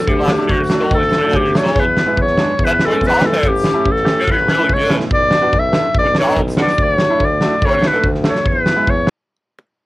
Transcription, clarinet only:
0.00 0.10 A4 medium
0.09 0.52 G4 medium
0.51 0.92 F#4 medium
0.94 1.37 A4 loud
1.36 1.59 G4 medium
1.57 1.81 C#5 medium
1.79 2.19 B4 medium
2.21 2.66 C#5 medium
2.65 2.87 B4 medium
2.85 3.08 A4 medium
3.07 3.27 B4 medium
3.26 3.49 A4 medium
3.48 3.93 G4 medium
3.91 4.33 A4 medium
4.31 4.75 B4 medium
4.73 4.92 C#5 medium
5.14 5.60 D5 loud
5.59 5.98 E5 loud
5.99 6.17 D5 loud
6.19 6.37 C#5 medium
6.62 6.85 D5 medium
6.83 7.26 C#5 loud
7.25 7.67 D5 medium
7.65 7.89 C#5 loud
7.88 8.06 B4 medium
8.29 8.49 C#5 medium
8.48 8.91 B4 loud
8.90 9.10 C#5 medium

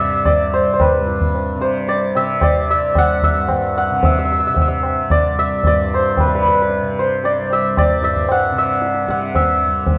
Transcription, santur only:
0.00 0.25 D5 medium
0.00 2.16 E5 medium
0.00 0.52 F#5 medium
0.25 1.88 D5 medium
0.54 0.73 C5 medium
0.74 0.87 C5 soft
0.81 1.67 B4 medium
1.61 4.25 C5 medium
1.89 2.43 D5 medium
2.16 2.70 E5 medium
2.43 4.89 D5 medium
2.71 3.23 E5 medium
2.98 3.77 F#5 loud
3.24 4.04 E5 medium
3.78 5.93 F#5 medium
4.05 4.11 E5 medium
4.12 4.18 E5 medium
4.19 4.24 E5 medium
4.25 4.32 E5 soft
4.32 4.39 E5 medium
4.39 4.47 E5 soft
4.47 4.54 E5 medium
4.54 4.61 E5 soft
4.62 4.68 E5 medium
4.68 5.38 E5 medium
5.11 5.67 D5 medium
5.39 7.52 E5 medium
5.67 7.25 D5 medium
5.94 6.26 C5 medium
6.20 6.27 B4 medium
6.28 6.35 B4 soft
6.35 6.42 B4 medium
6.42 6.48 B4 soft
6.48 6.54 B4 medium
6.55 6.62 B4 soft
6.62 7.05 B4 medium
6.99 9.63 C5 medium
7.25 7.78 D5 medium
7.53 8.04 E5 medium
7.78 9.98 D5 medium
8.04 8.58 E5 medium
8.32 9.10 F#5 medium
8.58 9.35 E5 medium
9.10 9.98 F#5 medium
9.36 9.98 E5 medium

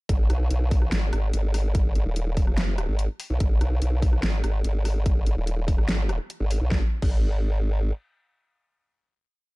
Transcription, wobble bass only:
0.09 0.28 G#1 loud
0.30 0.49 B1 loud
0.51 0.90 B1 loud
0.92 1.11 G#1 loud
1.13 1.32 G#1 loud
1.33 1.94 G#1 medium
1.96 2.04 G#1 loud
2.06 2.46 D#1 loud
2.47 2.87 F#1 loud
2.89 3.08 G#1 medium
3.30 3.39 B1 loud
3.40 3.59 G#1 medium
3.61 3.80 B1 loud
3.82 4.21 B1 loud
4.23 4.42 G#1 loud
4.44 4.63 G#1 loud
4.64 5.25 G#1 medium
5.27 5.35 G#1 loud
5.37 5.77 D#1 loud
5.78 6.18 G#1 loud
6.40 6.59 G#1 loud
6.61 6.70 B1 loud
6.71 6.83 G#1 medium
7.02 7.92 G#1 medium

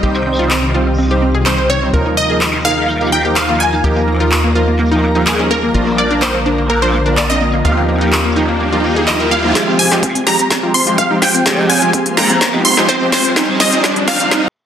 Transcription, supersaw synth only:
0.03 0.36 G3 medium
0.03 0.36 C4 medium
0.03 0.36 D#4 medium
0.03 0.36 C5 medium
0.39 0.50 G3 medium
0.39 0.50 C4 medium
0.39 0.50 D#4 medium
0.39 0.50 C5 loud
0.74 0.82 G3 medium
0.74 0.82 C4 medium
0.74 0.82 D#4 medium
0.74 0.82 C5 medium
1.11 1.17 G3 medium
1.11 1.17 C4 medium
1.11 1.17 D#4 medium
1.11 1.17 C5 medium
1.46 1.53 G3 medium
1.46 1.53 C4 medium
1.46 1.53 D#4 medium
1.46 1.53 C5 medium
1.82 1.89 G3 medium
1.82 1.89 C4 medium
1.82 1.89 D#4 medium
1.82 1.89 C5 medium
1.93 2.27 F3 medium
1.93 2.27 A#3 medium
1.93 2.27 D#4 medium
1.93 2.27 A#4 medium
2.30 2.40 F3 medium
2.30 2.40 A#3 medium
2.30 2.40 D#4 medium
2.30 2.40 A#4 loud
2.65 2.72 F3 medium
2.65 2.72 A#3 medium
2.65 2.72 D#4 medium
2.65 2.72 A#4 medium
3.01 3.08 F3 medium
3.01 3.08 A#3 medium
3.01 3.08 D#4 medium
3.01 3.08 A#4 medium
3.25 3.36 F3 medium
3.25 3.35 A#3 medium
3.25 3.35 D#4 medium
3.25 3.35 A#4 medium
3.49 3.55 F3 medium
3.49 3.55 A#3 medium
3.49 3.55 D#4 medium
3.49 3.55 A#4 loud
3.84 4.17 F3 medium
3.84 4.17 A#3 medium
3.84 4.17 D#4 medium
3.84 4.17 A#4 loud
4.20 4.31 F3 medium
4.20 4.31 A#3 medium
4.20 4.31 D#4 medium
4.20 4.31 A#4 loud
4.55 4.63 F3 medium
4.55 4.63 A#3 medium
4.55 4.63 D#4 medium
4.55 4.63 A#4 medium
4.92 4.98 F3 medium
4.92 4.98 A#3 medium
4.92 4.98 D#4 medium
4.92 4.98 A#4 medium
5.15 5.26 F3 medium
5.15 5.26 A#3 medium
5.15 5.26 D#4 medium
5.15 5.26 A#4 medium
5.39 5.46 F3 medium
5.39 5.46 A#3 medium
5.39 5.46 D#4 medium
5.39 5.46 A#4 medium
5.74 6.08 F3 medium
5.74 6.08 A#3 medium
5.74 6.08 D4 medium
5.74 6.08 A#4 medium
6.11 6.21 F3 medium
6.11 6.21 A#3 medium
6.11 6.21 D4 medium
6.11 6.21 A#4 loud
6.46 6.53 F3 medium
6.46 6.53 A#3 medium
6.46 6.53 D4 medium
6.46 6.53 A#4 medium
6.82 6.89 F3 medium
6.82 6.89 A#3 medium
6.82 6.89 D4 medium
6.82 6.89 A#4 medium
7.06 7.17 F3 medium
7.06 7.17 A#3 medium
7.06 7.16 D4 medium
7.06 7.17 A#4 medium
7.30 7.36 F3 medium
7.30 7.36 A#3 medium
7.30 7.36 D4 medium
7.30 7.36 A#4 loud
7.65 7.98 F3 medium
7.65 7.98 A#3 medium
7.65 7.98 D#4 medium
7.65 7.98 G4 medium
8.01 8.12 F3 medium
8.01 8.12 A#3 medium
8.01 8.12 D#4 medium
8.01 8.12 G4 loud
8.36 8.44 F3 medium
8.36 8.44 A#3 medium
8.36 8.44 D#4 medium
8.36 8.44 G4 medium
8.72 8.79 F3 medium
8.72 8.79 A#3 medium
8.72 8.79 D#4 medium
8.72 8.79 G4 medium
9.08 9.15 F3 medium
9.08 9.15 A#3 medium
9.08 9.15 D#4 medium
9.08 9.15 G4 loud
9.44 9.51 F3 medium
9.44 9.51 A#3 medium
9.44 9.51 D#4 medium
9.44 9.51 G4 medium
9.55 9.89 F3 medium
9.55 9.89 G#3 medium
9.55 9.89 C4 medium
9.55 9.89 G4 medium
9.91 10.02 F3 medium
9.91 10.02 G#3 medium
9.91 10.02 C4 medium
9.91 10.02 G4 loud
10.27 10.34 F3 medium
10.27 10.34 G#3 medium
10.27 10.34 C4 medium
10.27 10.34 G4 medium
10.63 10.70 F3 medium
10.63 10.70 G#3 medium
10.63 10.70 C4 medium
10.63 10.70 G4 medium
10.87 10.97 F3 medium
10.87 10.97 G#3 medium
10.87 10.97 C4 medium
10.87 10.97 G4 medium
11.11 11.17 F3 medium
11.11 11.17 G#3 medium
11.11 11.17 C4 medium
11.11 11.17 G4 loud
11.46 11.79 F3 medium
11.46 11.79 G#3 medium
11.46 11.79 C4 medium
11.46 11.79 G4 loud
11.82 11.93 F3 medium
11.82 11.93 G#3 medium
11.82 11.93 C4 medium
11.82 11.93 G4 loud
12.17 12.24 F3 medium
12.17 12.24 G#3 medium
12.17 12.24 C4 medium
12.17 12.24 G4 medium
12.53 12.60 F3 medium
12.53 12.60 G#3 medium
12.53 12.60 C4 medium
12.53 12.60 G4 medium
12.77 12.88 F3 medium
12.77 12.88 G#3 medium
12.77 12.88 C4 medium
12.77 12.88 G4 medium
13.01 13.08 F3 loud
13.01 13.08 G#3 medium
13.01 13.08 C4 medium
13.01 13.08 G4 loud
13.36 13.69 G3 medium
13.36 13.70 C4 medium
13.36 13.70 D#4 medium
13.36 13.70 C5 medium
13.73 13.83 G3 medium
13.73 13.83 C4 medium
13.73 13.83 D#4 medium
13.73 13.83 C5 loud
14.08 14.15 G3 medium
14.08 14.15 C4 medium
14.08 14.15 D#4 medium
14.08 14.15 C5 medium
14.31 14.48 G3 medium
14.31 14.48 C4 medium
14.31 14.48 D#4 medium
14.31 14.48 C5 medium

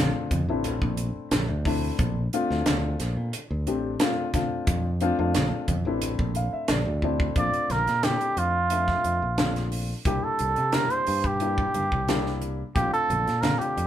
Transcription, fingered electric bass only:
0.00 0.12 A#1 medium
0.31 0.46 F2 medium
0.49 0.77 A1 medium
0.82 1.10 A#1 medium
1.16 muted fingered electric bass stroke soft
1.31 1.46 A#1 loud
1.48 1.90 D2 medium
1.99 2.27 A#1 loud
2.50 2.64 D2 medium
2.66 2.94 D2 medium
3.00 3.14 A#1 medium
3.17 3.30 A#2 medium
3.51 3.67 D2 medium
3.67 3.95 A1 medium
4.67 5.10 F2 medium
5.19 5.32 F2 medium
5.35 5.50 A#1 medium
5.68 5.83 F2 medium
5.85 6.14 A1 medium
6.19 6.47 A#1 medium
6.53 muted fingered electric bass stroke soft
6.69 6.84 A#1 loud
6.86 7.28 D2 medium
7.36 7.51 A#1 medium
7.70 7.85 A#1 medium
7.87 8.16 A#2 medium
8.37 8.93 F2 medium
9.05 9.19 F2 medium
9.22 9.92 A#1 medium
10.05 10.20 C2 medium
10.24 muted fingered electric bass stroke soft
10.40 10.55 C2 medium
10.58 10.86 C3 medium
11.08 11.64 G2 medium
11.75 11.89 G2 medium
11.92 12.62 C2 medium
12.75 12.90 A#1 medium
13.10 13.24 A#1 medium
13.27 13.55 A#2 medium
13.77 13.86 F2 medium

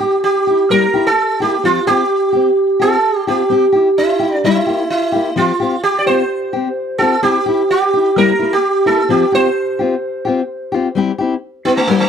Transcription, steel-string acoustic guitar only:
0.00 0.15 G4 medium
0.00 muted steel-string acoustic guitar stroke soft
0.47 0.63 E4 soft
0.47 0.61 G4 soft
0.70 0.85 G3 medium
0.70 0.85 A#3 medium
0.70 0.85 E4 medium
0.70 0.86 G4 medium
0.94 1.10 A#3 soft
0.94 1.09 E4 medium
0.94 1.08 G4 medium
1.40 1.56 A#3 soft
1.40 1.55 E4 soft
1.40 1.54 G4 medium
1.64 1.78 F3 medium
1.64 1.79 C4 medium
1.64 1.79 F4 medium
1.64 1.79 G4 medium
1.87 2.03 C4 soft
1.87 2.02 F4 soft
1.87 2.01 G4 medium
2.33 2.49 C4 soft
2.33 2.47 G4 medium
2.33 muted steel-string acoustic guitar stroke soft
2.80 2.96 C4 soft
2.80 2.95 F4 soft
2.80 2.94 G4 medium
3.27 3.43 C4 soft
3.27 3.42 F4 soft
3.27 3.41 G4 soft
3.50 3.64 C4 medium
3.50 3.66 G4 medium
3.50 muted steel-string acoustic guitar stroke medium
3.72 3.89 E4 soft
3.72 3.87 G4 medium
4.19 4.36 E4 soft
4.19 4.34 G4 medium
4.44 4.58 G3 medium
4.44 4.59 E4 medium
4.44 4.59 G4 medium
4.44 muted steel-string acoustic guitar stroke medium
4.66 4.83 A#3 soft
4.66 4.82 E4 soft
4.66 4.81 G4 medium
5.12 5.29 A#3 soft
5.12 5.28 E4 soft
5.12 5.27 G4 medium
5.36 5.51 F3 medium
5.36 5.51 C4 medium
5.36 5.51 F4 medium
5.36 5.52 G4 medium
5.60 5.76 C4 soft
5.60 5.75 F4 medium
5.60 5.74 G4 medium
6.06 6.22 C4 soft
6.06 6.22 F4 soft
6.06 6.21 G4 soft
6.53 6.69 C4 soft
6.53 6.67 G4 medium
6.99 7.15 C4 soft
6.99 7.15 F4 soft
6.99 7.14 G4 medium
7.22 7.37 C4 medium
7.22 7.38 E4 medium
7.22 7.38 G4 medium
7.46 7.62 E4 soft
7.46 7.60 G4 medium
7.94 8.09 E4 soft
7.94 8.08 G4 medium
8.16 8.31 G3 medium
8.16 8.31 A#3 medium
8.16 8.32 E4 medium
8.39 8.55 A#3 soft
8.39 8.54 E4 soft
8.86 9.02 A#3 soft
8.86 9.00 E4 medium
9.09 9.24 F3 medium
9.09 9.24 C4 medium
9.09 9.24 F4 medium
9.09 9.25 G4 medium
9.32 9.48 C4 soft
9.32 9.48 F4 soft
9.32 9.47 G4 medium
9.79 9.95 C4 soft
9.79 9.94 F4 soft
9.79 9.94 G4 soft
10.25 10.42 C4 soft
10.25 10.41 F4 medium
10.25 10.40 G4 medium
10.72 10.88 C4 soft
10.72 10.88 F4 medium
10.72 10.87 G4 medium
10.95 11.10 G3 medium
10.95 11.10 C4 medium
10.95 11.11 E4 medium
10.95 11.11 G4 medium
11.18 11.35 C4 soft
11.18 11.34 E4 medium
11.18 11.33 G4 medium
11.65 11.81 C4 soft
11.65 11.80 E4 soft
11.65 11.80 G4 medium
11.89 12.04 G3 medium
11.89 12.04 A#3 medium
11.89 12.04 E4 medium
11.89 12.05 G4 medium

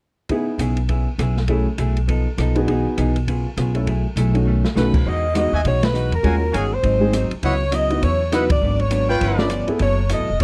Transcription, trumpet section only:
5.52 5.60 F#4 medium
5.52 5.60 D#5 medium
5.52 5.60 E5 medium
5.52 5.61 G#5 medium
6.23 6.35 F#4 medium
6.23 6.35 C#5 medium
6.23 6.35 F5 medium
6.23 6.35 G#5 medium
6.52 6.65 F#4 medium
6.52 6.65 C#5 medium
6.52 6.65 F5 medium
6.52 6.65 G#5 medium
7.43 7.55 E4 medium
7.43 7.55 B4 medium
7.43 7.54 D#5 medium
7.43 7.55 F#5 medium
8.32 8.44 E4 medium
8.32 8.44 B4 medium
8.32 8.44 D#5 medium
8.32 8.44 F#5 medium
9.09 9.48 F4 medium
9.09 9.48 B4 medium
9.09 9.48 C#5 medium
9.09 9.48 G5 loud

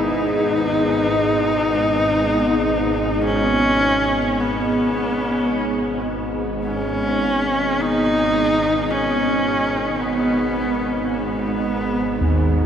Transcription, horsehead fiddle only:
0.00 3.24 D#4 loud
3.25 4.41 C#4 loud
4.39 6.09 B3 medium
6.65 7.83 C#4 loud
7.81 8.92 D#4 loud
8.90 10.02 C#4 loud
10.01 11.12 B3 medium
11.13 12.65 B3 medium

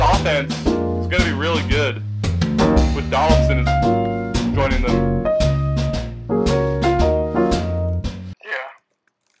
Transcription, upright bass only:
0.00 0.12 G#1 medium
0.13 0.64 D#2 loud
0.66 1.17 F2 medium
1.18 1.70 F#2 medium
1.71 2.22 G#2 medium
2.24 2.42 F2 medium
2.42 2.59 D2 medium
2.59 2.76 A#1 medium
2.76 3.28 D#2 medium
3.29 3.80 C#2 medium
3.82 4.33 G#1 medium
4.35 4.53 A#1 medium
4.53 4.70 F#1 medium
4.70 4.86 D#1 medium
4.87 5.21 F#1 medium
5.24 muted upright bass stroke soft
5.40 5.91 C#2 loud
5.93 6.44 A#1 medium
6.46 6.97 C#2 medium
6.99 7.50 D#2 medium
7.51 8.02 F2 loud
8.04 8.33 F#2 medium

